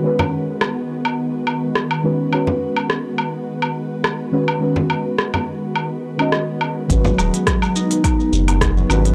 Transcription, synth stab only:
X:1
M:4/4
L:1/16
Q:"Swing 16ths" 1/4=105
K:G#m
V:1 name="Synth stab"
[D,G,CFB]12- [D,G,CFB]2 [D,G,CFB]2 | [D,G,CFB]12- [D,G,CFB]2 [D,G,CFB]2 | [D,G,CFB]8- [D,G,CFB]3 [D,G,CFd]4- [D,G,CFd] | [D,G,CFB]12- [D,G,CFB]2 [D,G,CFB]2 |]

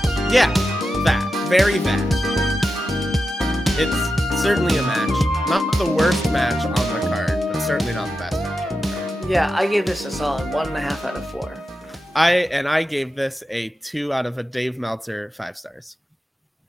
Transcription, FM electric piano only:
X:1
M:4/4
L:1/16
Q:1/4=116
K:Cm
V:1 name="FM electric piano"
[FB] [G,B,DFG]2 z3 [G,B,DFB]2 z2 [G,B,DFB] z2 [G,B,DFG] [G,B,CEB]2 | z [G,B,CEB]2 z3 [G,B,CEB]2 z2 [G,B,CEF] z2 [G,B,CEG] z2 | [EB] [G,CDEB]2 z3 [G,CDEB]2 z2 [G,CDEB] z2 [G,CDEc] z2 | [G,DEB] z2 [G,DEc] z [G,DEB] z2 [G,DEG] z2 [G,DEB] z [G,DEB] z2 |
[G,DFB] z2 [G,DFB] z [G,DFB] z2 [G,DFG] z2 [G,DFB] z [G,DFB] [G,CEB]2- | [G,CEB]2 z [G,CEc] z [G,CEB] z2 [G,CEB] z2 [G,CEB] z [G,CEF] z2 | [F,CEA] z2 [F,CEA] z [F,CEA] z2 [F,CEB] z2 [F,CEG] z [F,CEA] z2 |]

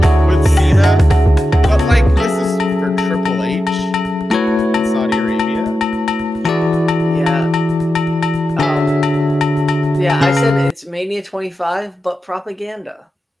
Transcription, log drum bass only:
X:1
M:4/4
L:1/16
Q:"Swing 16ths" 1/4=112
K:F#m
V:1 name="Log drum bass" clef=bass
D,,3 D,,2 F,,2 D,, D,, C,, z D,, C,, z B,,, C,, | z16 | z16 | z16 |
z16 |]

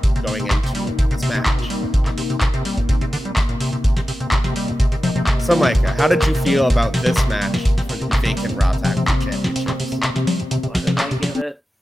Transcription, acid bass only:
X:1
M:4/4
L:1/16
Q:1/4=126
K:Cm
V:1 name="Acid bass" clef=bass
C, C, C, C, C, C, G, C,, C, C, C, C, C, B,, G, C,, | C, C, C, C, C, C, G, C,, C, C, D, G, D, B,, C, C, | C, C, C, C, C, C, G, C,, C, C, C, C, C, B,, G, C,, | C, C, C, C, C, C, G, C,, C, C, C, C, C, B,, G, C,, |
C, C, C, C, C, C, G, C,, C, C, C, C, C, B,, G, C,, | C, C, C, C, C, C, G, C,, C, C, C,, C, C C, C, C |]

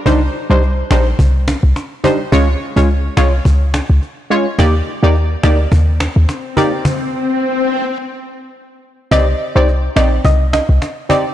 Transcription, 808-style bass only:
X:1
M:4/4
L:1/16
Q:"Swing 16ths" 1/4=106
K:Cm
V:1 name="808-style bass" clef=bass
C,,2 z C,,3 B,,,2 C,,3 C,, z4 | _D,,2 z D,,3 C,,2 D,,3 D,, z4 | E,,2 z E,,3 D,,2 E,,3 E,, z4 | z16 |
C,,2 z C,,3 B,,,2 C,,3 C,, z4 |]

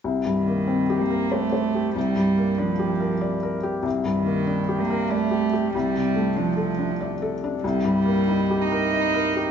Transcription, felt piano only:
X:1
M:3/4
L:1/8
Q:1/4=95
K:Cdor
V:1 name="Felt piano"
(3C,, G,, B, (3C G B (3c c G | (3C,, G,, B, (3D G B (3d B G | (3C,, G,, B, (3D G B (3d G G | (3C,, C, A, (3D A D (3d A D |
(3C,, G,, B, (3E G B (3e B G |]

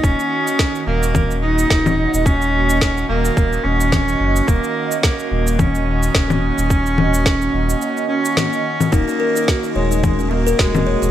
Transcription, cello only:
X:1
M:4/4
L:1/8
Q:"Swing 16ths" 1/4=108
K:Ebm
V:1 name="Cello"
D3 B,2 E3 | D3 B,2 D3 | B,2 B,2 D4- | D4- D D3 |
B,3 A,2 B, A,2 |]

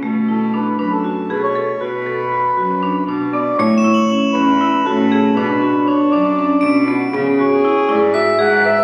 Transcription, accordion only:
X:1
M:7/8
L:1/16
Q:1/4=118
K:Bdor
V:1 name="Accordion"
z2 A2 B2 B A3 B c3 | B8- B2 z2 d2 | c6 B4 A4 | B4 c2 d6 z2 |
z2 c4 d2 e2 f2 e2 |]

